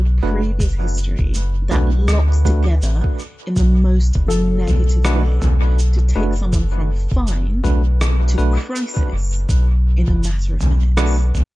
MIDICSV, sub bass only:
0, 0, Header, 1, 2, 480
1, 0, Start_track
1, 0, Key_signature, 2, "minor"
1, 0, Tempo, 740741
1, 391, Time_signature, 4, 2, 24, 8
1, 7414, End_track
2, 0, Start_track
2, 0, Title_t, "Sub bass"
2, 0, Program_c, 0, 38
2, 0, Note_on_c, 0, 35, 101
2, 131, Note_off_c, 0, 35, 0
2, 147, Note_on_c, 0, 30, 81
2, 743, Note_off_c, 0, 30, 0
2, 770, Note_on_c, 0, 30, 88
2, 1091, Note_off_c, 0, 30, 0
2, 1108, Note_on_c, 0, 35, 82
2, 1345, Note_off_c, 0, 35, 0
2, 1348, Note_on_c, 0, 38, 81
2, 1811, Note_off_c, 0, 38, 0
2, 1826, Note_on_c, 0, 33, 96
2, 1953, Note_off_c, 0, 33, 0
2, 2308, Note_on_c, 0, 35, 100
2, 2664, Note_off_c, 0, 35, 0
2, 2691, Note_on_c, 0, 30, 88
2, 3012, Note_off_c, 0, 30, 0
2, 3029, Note_on_c, 0, 35, 81
2, 3491, Note_off_c, 0, 35, 0
2, 3510, Note_on_c, 0, 35, 99
2, 3972, Note_off_c, 0, 35, 0
2, 3988, Note_on_c, 0, 30, 82
2, 4584, Note_off_c, 0, 30, 0
2, 4610, Note_on_c, 0, 30, 84
2, 4931, Note_off_c, 0, 30, 0
2, 4950, Note_on_c, 0, 35, 83
2, 5411, Note_off_c, 0, 35, 0
2, 5431, Note_on_c, 0, 35, 86
2, 5555, Note_off_c, 0, 35, 0
2, 5909, Note_on_c, 0, 30, 83
2, 6126, Note_off_c, 0, 30, 0
2, 6149, Note_on_c, 0, 35, 96
2, 6504, Note_off_c, 0, 35, 0
2, 6531, Note_on_c, 0, 30, 85
2, 6851, Note_off_c, 0, 30, 0
2, 6871, Note_on_c, 0, 35, 85
2, 7332, Note_off_c, 0, 35, 0
2, 7350, Note_on_c, 0, 35, 98
2, 7414, Note_off_c, 0, 35, 0
2, 7414, End_track
0, 0, End_of_file